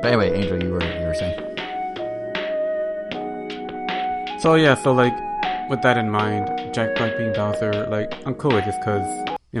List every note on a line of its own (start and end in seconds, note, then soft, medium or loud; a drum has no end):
0.00 3.06 F#3 medium
0.00 3.07 C#4 medium
0.00 3.07 D#4 medium
0.00 9.23 F#4 medium
0.00 kick loud
0.04 0.58 E2 loud
0.04 3.09 G#3 medium
0.04 3.08 E4 medium
0.04 3.09 G#4 medium
0.04 0.85 B4 loud
0.04 closed hi-hat medium
0.42 closed hi-hat medium
0.61 0.69 D#2 soft
0.61 kick loud
0.81 1.59 D#5 loud
0.81 snare loud
0.81 closed hi-hat medium
1.19 1.27 D#2 soft
1.19 open hi-hat soft
1.38 1.56 D#2 medium
1.38 kick loud
1.57 1.95 F#5 loud
1.57 kick medium
1.57 snare medium
1.57 closed hi-hat medium
1.96 2.32 A#2 medium
1.96 3.09 D#5 loud
1.96 kick medium
1.96 closed hi-hat medium
2.35 snare loud
2.35 closed hi-hat medium
3.09 3.65 G#1 loud
3.09 9.23 D#3 medium
3.09 6.14 F#3 medium
3.09 9.23 G#3 medium
3.09 9.23 B3 medium
3.09 6.15 B3 medium
3.09 6.16 D#4 medium
3.09 kick loud
3.09 closed hi-hat medium
3.14 6.17 G#4 medium
3.14 3.67 F#5 loud
3.50 closed hi-hat medium
3.69 4.32 F#5 loud
3.69 kick medium
3.89 snare loud
3.89 closed hi-hat medium
4.27 4.34 B1 soft
4.27 4.67 G#5 loud
4.27 closed hi-hat medium
4.46 4.64 B1 medium
4.46 kick loud
4.66 5.46 G#5 loud
4.66 closed hi-hat medium
4.85 kick loud
5.04 5.57 F#1 medium
5.04 closed hi-hat medium
5.43 6.20 F#5 loud
5.43 snare loud
5.43 closed hi-hat medium
6.17 6.73 G#1 loud
6.17 8.83 F#3 medium
6.17 8.84 B3 medium
6.17 8.85 D#4 medium
6.17 kick loud
6.17 closed hi-hat medium
6.22 8.86 A#4 medium
6.22 6.74 F#5 loud
6.58 closed hi-hat medium
6.77 6.85 F#1 soft
6.77 7.39 C#5 loud
6.96 snare loud
6.96 closed hi-hat medium
7.34 7.42 F#1 soft
7.34 8.13 D#5 medium
7.34 closed hi-hat medium
7.54 7.71 F#1 medium
7.54 kick loud
7.73 kick medium
7.73 closed hi-hat medium
8.11 8.47 C#2 loud
8.11 kick medium
8.11 closed hi-hat medium
8.50 9.31 F#5 loud
8.50 snare loud
8.50 closed hi-hat medium
8.88 9.27 F#3 medium
8.88 9.27 B3 soft
8.88 9.28 D#4 medium
8.88 9.28 G#4 medium
9.25 9.37 C#2 loud
9.25 9.37 B2 medium
9.25 9.37 C#3 medium
9.25 9.37 E3 medium
9.25 9.37 B3 medium
9.25 9.37 C#4 medium
9.25 kick loud
9.25 closed hi-hat medium
9.29 9.37 D#3 medium
9.29 9.37 B4 medium
9.29 9.37 G#5 loud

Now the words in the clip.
But anyway, Angel, you were you were saying. So yeah, so like with that in mind, Jack Black being Bowser, like I'm cool with this because you